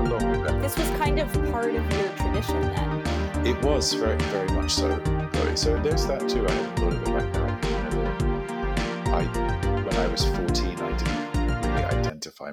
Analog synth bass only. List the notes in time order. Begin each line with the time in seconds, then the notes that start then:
Already playing: G1
0.20 G1
0.48 G2
0.77 G1
1.06 G1
1.34 D#2
1.77 D#2
2.20 D#2
2.49 D#2
2.77 D#3
3.06 D#2
3.34 D#2
3.63 D#2
4.06 D#2
4.49 D#2
4.77 D#2
5.05 D#3
5.34 D#2
5.63 D#2
5.91 G1
6.34 G1
6.77 G1
7.06 G1
7.34 G2
7.63 G1
7.91 G1
8.20 G1
8.63 G1
9.06 G1
9.34 G1
9.63 G2
9.91 G1
10.20 G1
10.48 A#1
10.91 A#1
11.34 A#1
11.63 A#1
11.91 A#2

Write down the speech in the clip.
along with that. This was kind of part of your tradition then. It was very very much so, Chloe. So there's that too. I hadn't thought of it like that. You know, the I when I was 14, I didn't really identify